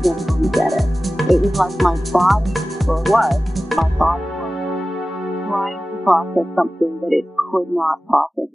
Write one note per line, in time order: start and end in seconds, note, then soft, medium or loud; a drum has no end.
0.00 3.77 E3 medium
0.00 3.77 B3 medium
0.00 3.77 F#4 medium
0.00 3.77 G4 medium
0.00 shaker medium
0.18 muted conga soft
0.18 shaker soft
0.28 kick medium
0.28 shaker soft
0.43 high conga medium
0.43 shaker soft
0.54 cross-stick medium
0.54 muted conga medium
0.54 low conga medium
0.54 shaker medium
0.69 shaker soft
0.79 kick loud
0.79 shaker soft
0.94 shaker soft
1.04 muted conga soft
1.04 high conga medium
1.04 shaker medium
1.19 cross-stick medium
1.19 low conga loud
1.19 shaker soft
1.29 kick loud
1.29 high conga medium
1.29 shaker soft
1.44 muted conga soft
1.44 high conga medium
1.44 shaker soft
1.54 high conga medium
1.54 low conga medium
1.54 shaker medium
1.69 shaker soft
1.80 kick loud
1.80 cross-stick medium
1.80 muted conga medium
1.80 shaker soft
1.95 shaker soft
2.05 shaker medium
2.20 muted conga soft
2.20 high conga medium
2.20 shaker soft
2.30 kick medium
2.30 shaker medium
2.45 high conga medium
2.45 shaker soft
2.55 cross-stick medium
2.55 muted conga soft
2.55 low conga medium
2.55 shaker medium
2.70 shaker soft
2.80 kick loud
2.80 shaker soft
2.96 shaker soft
3.05 cross-stick medium
3.05 muted conga soft
3.05 high conga medium
3.05 low conga medium
3.05 shaker medium
3.22 shaker soft
3.31 kick medium
3.31 shaker soft
3.46 muted conga medium
3.46 shaker soft
3.56 high conga medium
3.56 shaker medium
3.71 cross-stick medium
3.71 shaker soft
3.81 7.70 F#3 medium
3.81 7.69 C#4 medium
3.81 7.70 F#4 medium
3.81 7.70 A4 medium
3.81 kick medium
3.81 floor tom loud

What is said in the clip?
never going to get it. It was like my body, or was, my body was trying to process something that it could not process.